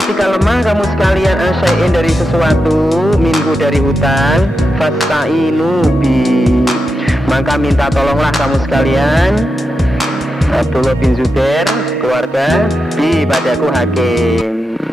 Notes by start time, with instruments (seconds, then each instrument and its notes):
Already playing: ambient pad B2 G#3 E4, synth keys B3 E4 F#4 G#4 D#5
0.01 clap, closed hi-hat
0.21 muted picked electric bass stroke, closed hi-hat
0.41 picked electric bass E2, kick, closed hi-hat
0.62 closed hi-hat
0.84 picked electric bass D#2, synth keys G#5 B5, closed hi-hat
1.04 kick, closed hi-hat
1.25 synth keys F#5 A#5, kick, closed hi-hat
1.46 picked electric bass E2, synth keys E5 G#5
1.65 picked electric bass A1, synth keys A2 E3 C4 G4 B4 D5, ambient pad G3, clap, closed hi-hat
1.88 kick, closed hi-hat
2.08 picked electric bass B1, kick, open hi-hat
2.30 picked electric bass C2
2.47 picked electric bass G#1, synth keys G#2 D#3 B3, ambient pad C#3 F#4 A#4, kick, closed hi-hat
2.51 synth keys F#4 A#4 C#5
2.71 closed hi-hat
2.92 closed hi-hat
3.13 picked electric bass B1, kick, closed hi-hat
3.34 clap, closed hi-hat
3.55 muted picked electric bass stroke, closed hi-hat
3.75 picked electric bass F#1, kick, closed hi-hat
3.96 closed hi-hat
4.17 picked electric bass A#1, closed hi-hat
4.38 kick, closed hi-hat
4.58 picked electric bass B1, synth keys G#2 D#3 B3 F#4 A#4 C#5, kick, closed hi-hat
5.01 clap, closed hi-hat
5.22 closed hi-hat
5.81 picked electric bass C#2, synth keys C#3 B3 D#4, ambient pad E3 B3, kick, closed hi-hat
5.86 synth keys E4 C#5
6.04 closed hi-hat
6.25 closed hi-hat
6.46 picked electric bass C#2, kick, closed hi-hat
6.67 clap, closed hi-hat
6.88 muted picked electric bass stroke, closed hi-hat
7.08 picked electric bass B1, kick, closed hi-hat
7.29 closed hi-hat
7.50 picked electric bass C#2, closed hi-hat
7.71 kick, closed hi-hat
7.92 kick, closed hi-hat
8.13 picked electric bass A#1
8.34 clap, closed hi-hat
8.54 kick, closed hi-hat
8.73 picked electric bass B1, synth keys C#3 B3 D#4, ambient pad C#3 D#4 A#4
8.78 synth keys A#4 C#5
9.17 kick, closed hi-hat
9.37 closed hi-hat
9.58 closed hi-hat
9.79 picked electric bass B1, kick, closed hi-hat
10.00 clap, closed hi-hat
10.21 muted picked electric bass stroke, closed hi-hat
10.41 picked electric bass D#2, kick, closed hi-hat
10.63 closed hi-hat
10.83 picked electric bass A#1, closed hi-hat
11.04 kick, closed hi-hat
11.25 picked electric bass C#2, kick, closed hi-hat
11.67 clap, closed hi-hat
11.88 closed hi-hat
12.47 picked electric bass E2, synth keys E3 B3 F#4, ambient pad G#3 D#4 E4, closed hi-hat
12.52 synth keys G#4 D#5
12.71 closed hi-hat
12.91 closed hi-hat
13.12 picked electric bass F#2, closed hi-hat
13.34 clap, closed hi-hat
13.54 muted picked electric bass stroke, closed hi-hat
13.75 picked electric bass F#2, closed hi-hat
13.96 closed hi-hat
14.17 picked electric bass E2, closed hi-hat
14.38 closed hi-hat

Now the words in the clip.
jika lemah kamu sekalian asyai'in dari sesuatu Minggu dari hutang Fasta'inu bi. Maka minta tolonglah kamu sekalian Abdullah bin Zubair sekeluarga bi padaku hakim.